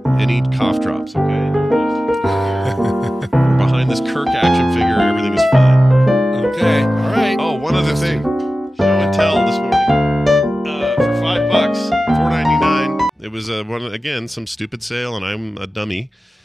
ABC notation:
X:1
M:4/4
L:1/8
Q:"Swing" 1/4=110
K:Cm
V:1 name="Grand piano"
z4 G A B B- | B z6 g | a g f =e _e c d =B | c4 z4 |
d e f g f d z d | _d =d e f g b _d' =b |]
V:2 name="Grand piano"
C,,2 [B,CE] z G,,,2 [B,CE] z | [G,,G,]2 [G,B,F] z [C,,=E,]2 [B,C=E] z | [F,,F,]2 [A,EF] z [C,,C,]2 [A,EF] z | [=A,,,=A,,]2 [=A,CG] z D,,2 [CD^F] z |
[G,,G,]2 [G,B,F] z D,,2 [G,B,F] z | B,,,2 [A,B,_D] z E,,2 [G,DE] z |]